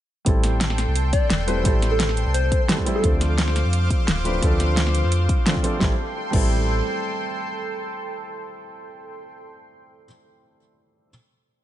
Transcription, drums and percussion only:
0.26 kick, closed hi-hat
0.43 snare, closed hi-hat
0.61 snare, closed hi-hat
0.70 snare
0.78 snare, closed hi-hat
0.96 closed hi-hat
1.13 kick, closed hi-hat
1.30 snare, closed hi-hat
1.48 closed hi-hat
1.65 kick, closed hi-hat
1.82 snare, closed hi-hat
2.00 snare, closed hi-hat
2.09 snare
2.17 closed hi-hat
2.34 closed hi-hat
2.52 kick, closed hi-hat
2.69 snare, closed hi-hat
2.78 kick
2.87 closed hi-hat
3.04 kick, closed hi-hat
3.21 snare, closed hi-hat
3.38 snare, closed hi-hat
3.48 snare
3.56 snare, closed hi-hat
3.73 closed hi-hat
3.90 kick, closed hi-hat
4.08 snare, closed hi-hat
4.25 closed hi-hat
4.42 kick, closed hi-hat
4.60 snare, closed hi-hat
4.77 snare, closed hi-hat
4.87 snare
4.95 closed hi-hat
5.12 closed hi-hat
5.29 kick, closed hi-hat
5.46 snare, closed hi-hat
5.56 kick
5.64 closed hi-hat
5.81 kick, snare
6.33 kick, crash

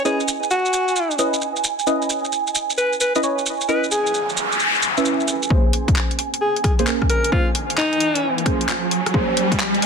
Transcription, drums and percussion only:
0.05 shaker
0.20 shaker
0.28 shaker
0.43 shaker
0.51 shaker
0.66 shaker
0.73 shaker
0.88 shaker
0.96 shaker
1.11 shaker
1.19 shaker
1.34 shaker
1.41 shaker
1.56 shaker
1.64 shaker
1.79 shaker
1.87 shaker
2.02 shaker
2.10 shaker
2.25 shaker
2.32 shaker
2.47 shaker
2.55 shaker
2.70 shaker
2.78 shaker
2.93 shaker
3.01 shaker
3.15 shaker
3.23 shaker
3.38 shaker
3.46 shaker
3.61 shaker
3.69 shaker
3.84 shaker
3.92 shaker
4.07 shaker
4.14 shaker
4.29 shaker
4.37 shaker
4.52 shaker
4.60 shaker
4.75 shaker
4.82 shaker
4.97 shaker
5.05 shaker
5.20 shaker
5.28 shaker
5.43 shaker
5.50 kick
5.73 open hi-hat
5.88 kick, closed hi-hat
5.96 clap
6.11 closed hi-hat
6.19 open hi-hat
6.34 closed hi-hat
6.56 closed hi-hat
6.64 kick, cross-stick, open hi-hat
6.79 closed hi-hat
6.87 clap
7.02 kick, cross-stick
7.10 open hi-hat
7.24 closed hi-hat
7.32 kick
7.55 open hi-hat
7.70 closed hi-hat
7.78 clap
7.93 closed hi-hat
8.00 open hi-hat
8.15 closed hi-hat
8.38 closed hi-hat
8.46 kick, cross-stick, open hi-hat
8.61 closed hi-hat
8.69 clap
8.91 open hi-hat
9.06 cross-stick, closed hi-hat
9.14 kick
9.37 open hi-hat
9.52 kick, closed hi-hat
9.60 clap
9.75 closed hi-hat
9.82 open hi-hat

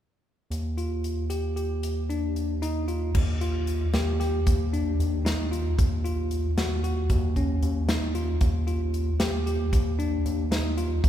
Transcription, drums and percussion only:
0.52 closed hi-hat
0.78 closed hi-hat
1.04 closed hi-hat
1.30 closed hi-hat
1.57 closed hi-hat
1.83 closed hi-hat
2.10 closed hi-hat
2.36 closed hi-hat
2.63 closed hi-hat
2.88 closed hi-hat
3.15 kick, crash
3.41 closed hi-hat
3.67 closed hi-hat
3.94 snare, closed hi-hat
4.21 snare, closed hi-hat
4.47 kick, closed hi-hat
4.74 closed hi-hat
5.00 closed hi-hat
5.26 snare, closed hi-hat
5.53 closed hi-hat
5.79 kick, closed hi-hat
6.05 closed hi-hat
6.31 closed hi-hat
6.58 snare, closed hi-hat
6.84 closed hi-hat
7.10 kick, closed hi-hat
7.36 kick, closed hi-hat
7.63 closed hi-hat
7.89 snare, closed hi-hat
8.15 closed hi-hat
8.41 kick, closed hi-hat
8.68 closed hi-hat
8.94 closed hi-hat
9.20 snare, closed hi-hat
9.47 closed hi-hat
9.73 kick, closed hi-hat
10.00 closed hi-hat
10.26 closed hi-hat
10.52 snare, closed hi-hat
10.78 closed hi-hat
11.04 kick, closed hi-hat

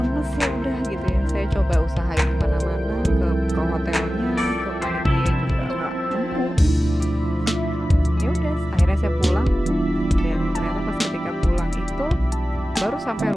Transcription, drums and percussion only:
0.42 clap, closed hi-hat
0.85 closed hi-hat
1.08 kick
1.29 closed hi-hat
1.52 kick
1.73 kick, closed hi-hat
1.97 kick
2.17 clap, closed hi-hat
2.41 kick
2.60 closed hi-hat
3.05 kick, closed hi-hat
3.49 closed hi-hat
3.94 clap, closed hi-hat
4.38 open hi-hat
4.82 closed hi-hat
5.05 kick
5.26 kick, closed hi-hat
5.50 kick
6.58 kick, closed hi-hat, crash
7.02 closed hi-hat
7.47 snare
7.90 kick, closed hi-hat
8.05 closed hi-hat
8.20 closed hi-hat
8.35 closed hi-hat
8.79 kick, closed hi-hat
9.23 snare, closed hi-hat
9.47 kick
9.66 closed hi-hat
10.11 kick, closed hi-hat
10.55 closed hi-hat
11.00 snare
11.43 kick, closed hi-hat
11.58 closed hi-hat
11.73 closed hi-hat
11.88 closed hi-hat
12.11 kick
12.32 closed hi-hat
12.76 snare, closed hi-hat
13.19 closed hi-hat

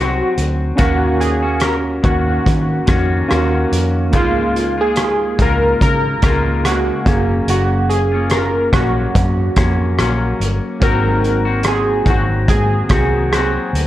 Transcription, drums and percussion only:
0.38 closed hi-hat
0.78 kick, closed hi-hat
1.21 closed hi-hat
1.60 cross-stick, closed hi-hat
2.04 kick, closed hi-hat
2.46 kick, closed hi-hat
2.87 kick, cross-stick, closed hi-hat
3.31 cross-stick, closed hi-hat
3.73 closed hi-hat
4.13 kick, closed hi-hat
4.56 closed hi-hat
4.96 cross-stick, closed hi-hat
5.39 kick, closed hi-hat
5.81 kick, closed hi-hat
6.22 kick, cross-stick, closed hi-hat
6.65 cross-stick, closed hi-hat
7.06 kick, closed hi-hat
7.48 closed hi-hat
7.90 closed hi-hat
8.30 cross-stick, closed hi-hat
8.73 kick, cross-stick, closed hi-hat
9.15 kick, closed hi-hat
9.56 kick, cross-stick, closed hi-hat
9.99 cross-stick, closed hi-hat
10.41 closed hi-hat
10.82 kick, closed hi-hat
11.24 closed hi-hat
11.63 cross-stick, closed hi-hat
12.06 kick, closed hi-hat
12.48 kick, closed hi-hat
12.89 kick, cross-stick, closed hi-hat
13.33 cross-stick, closed hi-hat
13.75 closed hi-hat

